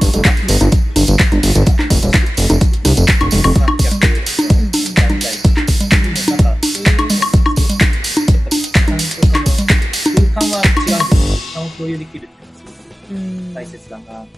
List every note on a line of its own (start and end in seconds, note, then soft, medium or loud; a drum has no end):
0.01 0.09 G1 medium
0.01 kick medium
0.01 open hi-hat loud
0.01 tambourine medium
0.13 0.21 F1 medium
0.13 closed hi-hat medium
0.13 tambourine medium
0.13 low conga medium
0.25 kick loud
0.25 clap loud
0.25 closed hi-hat medium
0.25 tambourine soft
0.25 high conga medium
0.37 closed hi-hat soft
0.48 0.56 G1 loud
0.48 open hi-hat loud
0.48 tambourine medium
0.60 0.68 G1 medium
0.60 closed hi-hat medium
0.60 tambourine medium
0.60 high conga loud
0.72 kick loud
0.72 closed hi-hat medium
0.72 tambourine soft
0.96 1.03 G1 medium
0.96 open hi-hat loud
0.96 tambourine medium
0.96 high conga medium
1.07 1.15 G1 medium
1.07 closed hi-hat medium
1.07 tambourine medium
1.19 kick loud
1.19 clap loud
1.19 closed hi-hat medium
1.19 tambourine soft
1.32 1.39 G1 medium
1.32 closed hi-hat soft
1.32 high conga loud
1.32 low conga medium
1.43 1.51 G1 medium
1.43 open hi-hat loud
1.43 tambourine medium
1.55 1.62 G1 medium
1.55 closed hi-hat soft
1.55 tambourine soft
1.66 kick loud
1.66 closed hi-hat medium
1.66 tambourine soft
1.79 clap soft
1.79 high conga medium
1.90 1.98 F1 medium
1.90 kick medium
1.90 open hi-hat loud
1.90 tambourine medium
2.02 2.10 D#1 medium
2.02 closed hi-hat soft
2.02 tambourine soft
2.02 low conga medium
2.14 kick loud
2.14 clap loud
2.14 closed hi-hat medium
2.14 tambourine soft
2.14 high conga medium
2.26 closed hi-hat soft
2.37 2.45 F1 medium
2.37 open hi-hat loud
2.37 tambourine medium
2.50 2.57 F1 medium
2.50 closed hi-hat medium
2.50 tambourine medium
2.50 high conga medium
2.61 kick loud
2.61 closed hi-hat medium
2.61 tambourine soft
2.73 closed hi-hat soft
2.85 2.92 C2 medium
2.85 open hi-hat loud
2.85 tambourine loud
2.85 high conga medium
2.97 3.04 F1 medium
2.97 closed hi-hat soft
2.97 tambourine medium
3.08 kick loud
3.08 clap loud
3.08 closed hi-hat medium
3.08 tambourine soft
3.21 3.28 F1 medium
3.21 closed hi-hat soft
3.21 high conga medium
3.21 high woodblock medium
3.31 3.40 F1 medium
3.31 open hi-hat loud
3.31 tambourine loud
3.31 low conga medium
3.44 3.51 F1 medium
3.44 open hi-hat medium
3.44 tambourine medium
3.44 high woodblock medium
3.55 kick loud
3.55 closed hi-hat medium
3.55 tambourine soft
3.68 high conga medium
3.68 high woodblock medium
3.79 kick medium
3.79 open hi-hat loud
3.79 tambourine medium
3.91 closed hi-hat medium
3.91 tambourine medium
3.91 low conga medium
4.03 kick loud
4.03 clap loud
4.03 closed hi-hat medium
4.03 tambourine soft
4.03 high conga medium
4.15 closed hi-hat soft
4.26 open hi-hat loud
4.26 tambourine loud
4.39 closed hi-hat medium
4.39 tambourine medium
4.39 high conga medium
4.50 kick loud
4.50 closed hi-hat medium
4.50 tambourine soft
4.73 open hi-hat loud
4.73 tambourine medium
4.73 high conga medium
4.86 closed hi-hat soft
4.86 tambourine soft
4.97 kick loud
4.97 clap loud
4.97 closed hi-hat medium
4.97 tambourine soft
5.10 closed hi-hat soft
5.10 high conga medium
5.10 low conga medium
5.21 open hi-hat loud
5.21 tambourine medium
5.32 closed hi-hat soft
5.32 tambourine medium
5.44 kick loud
5.44 closed hi-hat medium
5.44 tambourine soft
5.57 clap soft
5.57 high conga medium
5.67 kick medium
5.67 open hi-hat loud
5.67 tambourine medium
5.80 closed hi-hat medium
5.80 tambourine soft
5.80 low conga medium
5.92 kick loud
5.92 clap loud
5.92 closed hi-hat medium
5.92 tambourine soft
5.92 high conga medium
6.04 closed hi-hat soft
6.16 open hi-hat loud
6.16 tambourine medium
6.28 closed hi-hat medium
6.28 tambourine medium
6.28 high conga medium
6.39 kick loud
6.39 closed hi-hat medium
6.39 tambourine soft
6.63 open hi-hat loud
6.63 tambourine medium
6.63 high conga medium
6.74 closed hi-hat medium
6.74 tambourine medium
6.86 kick loud
6.86 clap loud
6.86 closed hi-hat medium
6.86 tambourine soft
6.99 closed hi-hat soft
6.99 high conga medium
6.99 high woodblock medium
7.09 open hi-hat loud
7.09 tambourine medium
7.09 low conga medium
7.21 open hi-hat medium
7.21 tambourine medium
7.21 high woodblock medium
7.33 kick loud
7.33 closed hi-hat medium
7.33 tambourine soft
7.46 high conga medium
7.46 high woodblock medium
7.56 kick medium
7.56 open hi-hat loud
7.56 tambourine medium
7.69 closed hi-hat medium
7.69 tambourine medium
7.69 low conga medium
7.80 kick loud
7.80 clap loud
7.80 closed hi-hat medium
7.80 tambourine soft
7.80 high conga medium
7.93 closed hi-hat soft
8.04 open hi-hat loud
8.04 tambourine medium
8.17 closed hi-hat medium
8.17 tambourine soft
8.17 high conga medium
8.28 kick loud
8.28 closed hi-hat medium
8.28 tambourine soft
8.51 open hi-hat loud
8.51 tambourine medium
8.51 high conga medium
8.64 closed hi-hat medium
8.64 tambourine soft
8.75 kick loud
8.75 clap loud
8.75 closed hi-hat medium
8.75 tambourine soft
8.88 closed hi-hat soft
8.88 high conga medium
8.88 low conga medium
8.99 open hi-hat loud
8.99 tambourine medium
9.11 closed hi-hat medium
9.11 tambourine soft
9.23 kick loud
9.23 closed hi-hat medium
9.23 tambourine soft
9.35 clap soft
9.35 closed hi-hat soft
9.35 high conga loud
9.35 high woodblock medium
9.46 kick medium
9.46 open hi-hat loud
9.46 tambourine loud
9.58 closed hi-hat medium
9.58 tambourine medium
9.58 low conga medium
9.70 kick loud
9.70 clap loud
9.70 closed hi-hat medium
9.70 tambourine soft
9.70 high conga medium
9.82 closed hi-hat soft
9.93 open hi-hat loud
9.93 tambourine medium
10.06 closed hi-hat medium
10.06 tambourine soft
10.06 high conga medium
10.17 kick loud
10.17 closed hi-hat medium
10.17 tambourine soft
10.41 open hi-hat loud
10.41 tambourine medium
10.41 high conga medium
10.53 closed hi-hat medium
10.53 tambourine soft
10.64 kick loud
10.64 clap loud
10.64 closed hi-hat medium
10.77 closed hi-hat soft
10.77 high conga loud
10.77 high woodblock medium
10.87 open hi-hat loud
10.87 tambourine medium
10.87 low conga medium
11.00 open hi-hat medium
11.00 tambourine soft
11.00 high woodblock medium
11.12 11.34 G1 medium
11.12 kick loud
11.12 crash medium